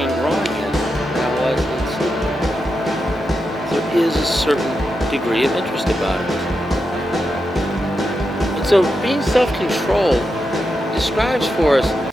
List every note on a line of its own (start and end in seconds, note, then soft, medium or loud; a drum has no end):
0.00 0.27 E2 loud
0.00 0.29 E3 medium
0.00 0.30 B3 loud
0.00 0.30 E4 loud
0.00 0.31 E4 medium
0.00 0.31 B4 medium
0.00 0.31 E5 medium
0.09 ride medium
0.29 0.69 D2 loud
0.29 0.72 D3 loud
0.29 0.73 A3 loud
0.29 0.72 D4 medium
0.29 0.73 D4 loud
0.29 0.72 A4 medium
0.29 0.72 D5 medium
0.29 snare loud
0.29 ride loud
0.52 ride medium
0.73 0.94 D2 loud
0.73 0.92 D3 loud
0.73 0.93 F3 loud
0.73 0.93 A3 loud
0.73 0.94 D4 loud
0.73 2.41 F4 medium
0.73 2.40 A4 medium
0.73 2.41 D5 medium
0.73 kick loud
0.73 snare loud
0.73 crash loud
0.93 1.15 D2 loud
0.93 1.14 D3 medium
0.93 1.15 F3 medium
0.93 1.15 A3 medium
0.93 1.16 D4 loud
0.93 kick medium
0.93 ride medium
1.15 1.57 D2 medium
1.15 1.35 D3 loud
1.15 1.36 F3 loud
1.15 1.37 A3 loud
1.15 1.37 D4 loud
1.15 snare loud
1.15 ride loud
1.36 1.57 D3 loud
1.36 1.58 F3 loud
1.36 1.59 A3 loud
1.36 1.59 D4 loud
1.36 ride medium
1.57 1.79 D2 medium
1.57 1.79 D3 loud
1.57 1.79 F3 loud
1.57 1.80 A3 loud
1.57 1.81 D4 loud
1.57 kick loud
1.57 snare loud
1.57 ride loud
1.78 1.99 A2 medium
1.78 2.00 D3 loud
1.78 2.00 F3 loud
1.78 2.01 A3 loud
1.78 2.01 D4 loud
1.78 kick loud
1.78 ride medium
2.00 2.41 D2 loud
2.00 2.21 D3 loud
2.00 2.22 F3 loud
2.00 2.22 A3 loud
2.00 2.23 D4 loud
2.00 snare loud
2.00 ride loud
2.22 2.42 D3 medium
2.22 2.43 F3 medium
2.22 2.43 A3 medium
2.22 2.43 D4 loud
2.22 kick medium
2.22 ride medium
2.42 2.58 A1 loud
2.42 2.86 A2 medium
2.42 2.86 E3 loud
2.42 5.82 E4 medium
2.42 5.82 A4 medium
2.42 kick loud
2.42 snare loud
2.42 open hi-hat medium
2.46 2.68 A3 loud
2.46 2.66 C4 loud
2.46 2.64 E4 loud
2.46 5.83 C5 medium
2.64 2.79 A1 medium
2.64 2.88 A3 medium
2.64 2.88 C4 medium
2.64 2.89 E4 medium
2.64 kick medium
2.85 3.00 A1 medium
2.85 4.13 A2 loud
2.85 3.70 E3 loud
2.85 3.10 A3 loud
2.85 3.08 C4 loud
2.85 snare loud
2.85 open hi-hat medium
2.90 3.06 E4 loud
3.06 3.22 A1 medium
3.06 3.51 C4 medium
3.06 3.47 E4 medium
3.06 kick medium
3.11 3.53 A3 medium
3.29 3.44 A1 loud
3.29 kick loud
3.29 snare loud
3.29 open hi-hat medium
3.48 3.65 A1 medium
3.48 3.73 C4 medium
3.48 3.73 E4 medium
3.53 3.72 A3 medium
3.70 3.87 A1 loud
3.70 4.13 E3 medium
3.70 4.15 A3 medium
3.70 4.16 C4 loud
3.70 snare loud
3.70 open hi-hat medium
3.74 4.16 E4 medium
3.96 4.09 A2 medium
4.13 4.29 A1 loud
4.13 4.53 A2 loud
4.13 4.54 E3 loud
4.13 4.37 A3 loud
4.13 4.35 C4 loud
4.13 kick loud
4.13 snare loud
4.13 open hi-hat medium
4.17 4.32 E4 loud
4.34 4.51 A1 medium
4.34 4.58 C4 medium
4.34 4.57 E4 medium
4.34 kick medium
4.38 4.56 A3 medium
4.54 4.99 A2 medium
4.54 4.99 E3 loud
4.54 4.81 A3 medium
4.54 4.79 C4 loud
4.54 4.76 E4 loud
4.54 snare loud
4.54 open hi-hat medium
4.59 4.73 A1 medium
4.77 4.93 A1 medium
4.77 5.24 A3 medium
4.77 5.22 C4 medium
4.77 5.20 E4 medium
4.77 kick medium
5.00 5.15 A1 loud
5.00 kick loud
5.00 snare loud
5.00 open hi-hat medium
5.21 5.37 A1 medium
5.21 5.44 C4 medium
5.21 5.45 E4 medium
5.21 5.32 C6 medium
5.25 5.43 A3 medium
5.33 5.43 A5 medium
5.42 5.58 A1 loud
5.42 5.84 E3 medium
5.42 5.85 A3 medium
5.42 5.86 C4 medium
5.42 5.86 E4 medium
5.42 5.63 G5 medium
5.42 snare loud
5.42 open hi-hat medium
5.64 5.80 A2 medium
5.64 5.84 D5 medium
5.84 6.01 F1 medium
5.84 6.26 F3 loud
5.84 6.09 A3 loud
5.84 6.08 C4 loud
5.84 7.53 F4 medium
5.84 7.53 A4 medium
5.84 7.53 C5 medium
5.84 kick loud
5.84 snare loud
5.84 crash loud
5.88 6.06 F4 loud
6.07 6.22 F1 medium
6.07 6.28 A3 medium
6.07 6.29 C4 medium
6.07 6.31 F4 medium
6.07 kick medium
6.27 6.44 F1 medium
6.27 6.71 F3 loud
6.27 6.52 A3 medium
6.27 6.50 C4 loud
6.27 snare loud
6.27 open hi-hat medium
6.32 6.48 F4 loud
6.49 6.64 F1 loud
6.49 6.95 A3 medium
6.49 6.94 C4 medium
6.49 6.91 F4 medium
6.49 kick medium
6.70 6.86 F1 medium
6.70 kick loud
6.70 snare loud
6.70 open hi-hat medium
6.92 7.07 F1 loud
6.92 7.15 C4 medium
6.92 7.16 F4 medium
6.96 7.14 A3 medium
7.13 7.29 F1 loud
7.13 7.55 F3 medium
7.13 7.56 A3 medium
7.13 7.57 C4 medium
7.13 snare loud
7.13 open hi-hat medium
7.17 7.57 F4 medium
7.35 7.49 F2 medium
7.55 7.71 G1 loud
7.55 7.96 G2 medium
7.55 7.98 D3 loud
7.55 7.80 G3 medium
7.55 7.78 B3 loud
7.55 9.24 D4 medium
7.55 9.23 G4 medium
7.55 9.24 B4 medium
7.55 kick loud
7.55 snare loud
7.55 open hi-hat medium
7.60 7.76 D4 loud
7.77 7.92 G1 medium
7.77 8.00 B3 medium
7.77 8.01 D4 medium
7.77 kick medium
7.81 7.99 G3 medium
7.98 8.13 G1 medium
7.98 8.41 G2 loud
7.98 8.42 D3 loud
7.98 8.22 G3 medium
7.98 8.21 B3 loud
7.98 snare loud
7.98 open hi-hat medium
8.02 8.19 D4 loud
8.20 8.34 G1 medium
8.20 8.65 G3 medium
8.20 8.63 B3 medium
8.20 8.61 D4 medium
8.20 kick medium
8.40 8.55 G1 medium
8.40 kick loud
8.40 snare loud
8.40 open hi-hat medium
8.62 8.77 G1 medium
8.62 8.86 B3 medium
8.62 8.87 D4 medium
8.62 kick medium
8.67 8.85 G3 medium
8.82 8.98 G1 loud
8.82 9.26 D3 medium
8.82 9.27 G3 medium
8.82 snare loud
8.82 open hi-hat medium
8.87 9.27 B3 medium
8.87 9.28 D4 loud
9.04 9.19 G2 medium
9.26 9.41 A1 loud
9.26 9.68 A2 medium
9.26 9.69 E3 loud
9.26 9.51 A3 medium
9.26 9.49 C4 loud
9.26 12.11 E4 medium
9.26 9.47 E4 loud
9.26 12.11 A4 medium
9.26 12.11 C5 medium
9.26 kick loud
9.26 snare loud
9.26 crash loud
9.47 9.62 A1 medium
9.47 9.70 A3 medium
9.47 9.71 C4 medium
9.47 9.72 E4 medium
9.47 kick medium
9.68 9.83 A1 medium
9.68 10.96 A2 loud
9.68 10.54 E3 loud
9.68 9.93 A3 loud
9.68 9.91 C4 loud
9.68 snare loud
9.68 open hi-hat medium
9.72 9.89 E4 medium
9.89 10.05 A1 loud
9.89 10.35 C4 medium
9.89 10.32 E4 medium
9.89 kick medium
9.94 10.36 A3 medium
10.11 10.26 A1 medium
10.11 kick loud
10.11 snare loud
10.11 open hi-hat medium
10.32 10.47 A1 medium
10.32 10.57 C4 medium
10.32 10.57 E4 medium
10.36 10.56 A3 medium
10.53 10.69 A1 medium
10.53 10.96 E3 medium
10.53 10.98 A3 medium
10.53 snare loud
10.53 open hi-hat medium
10.57 10.99 C4 medium
10.57 10.99 E4 medium
10.75 10.90 A2 medium
10.96 11.11 A1 medium
10.96 11.37 A2 loud
10.96 11.38 E3 loud
10.96 11.22 A3 loud
10.96 11.19 C4 loud
10.96 kick loud
10.96 snare loud
10.96 open hi-hat medium
11.00 11.16 E4 loud
11.17 11.33 A1 medium
11.17 11.41 C4 medium
11.17 11.42 E4 medium
11.17 kick medium
11.22 11.40 A3 medium
11.38 11.54 A1 medium
11.38 11.82 A2 loud
11.38 11.82 E3 loud
11.38 11.65 A3 loud
11.38 11.63 C4 loud
11.38 snare loud
11.38 open hi-hat medium
11.43 11.60 E4 loud
11.61 11.76 A1 loud
11.61 12.04 C4 medium
11.61 12.02 E4 medium
11.61 kick medium
11.65 12.05 A3 medium
11.83 11.97 A1 medium
11.83 kick loud
11.83 snare loud
11.83 open hi-hat medium
12.03 12.11 A1 medium
12.03 12.11 A3 medium
12.03 12.11 C4 medium
12.03 12.11 E4 medium